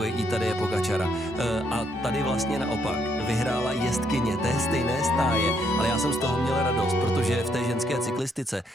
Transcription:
Already playing: G5
0.09 F#2 F#4 F#5
1.03 E2 E4 E5
1.33 D2 F#4 A4 F#5
1.65 D4 F#4 A5
1.95 C#2 C#4 A4 G5
2.27 E4 C#5
2.57 D2 D4 A4 F#5
2.89 F#4 D5
3.19 D4 A4
3.49 F#4 D5 E5
3.79 D2 F#3 B4 F#5
3.94 B3
4.09 D4 B5
4.24 F#4
4.39 E2 G3 C#5 A5
4.54 C#4
4.69 E4
4.84 G4
5.00 E2 A#3 A#5
5.16 C#4
5.30 E4 C#6
5.46 F#4
5.60 D2 F#3 B4 B5
5.76 B3
5.91 D4
6.06 F#4
6.21 E2 G4 B4 E5
6.50 G5
6.82 F#2 F#4 A#4 F#5
7.30 E5
7.45 B2 F#4 B4 D5

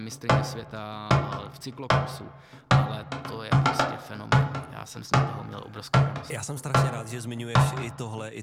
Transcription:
0.12 cajon slap
0.29 cajon bass, cajon slap
0.92 cajon slap
1.11 cajon bass, cajon slap
1.32 cajon slap
1.72 cajon slap
1.90 cajon bass, cajon slap
2.53 cajon slap
2.71 cajon bass, cajon slap
2.94 cajon slap
3.12 cajon slap
3.25 cajon slap
3.34 cajon slap
3.52 cajon bass, cajon slap
3.66 cajon slap
3.75 cajon slap
3.79 cajon slap
4.15 cajon slap
4.32 cajon bass, cajon slap
4.55 cajon slap
4.95 cajon slap
5.14 cajon bass, cajon slap
5.76 cajon slap
5.94 cajon bass, cajon slap
6.16 cajon slap
6.57 cajon slap
6.74 cajon bass, cajon slap
7.37 cajon slap
7.55 cajon bass, cajon slap
7.77 cajon slap
8.18 cajon slap

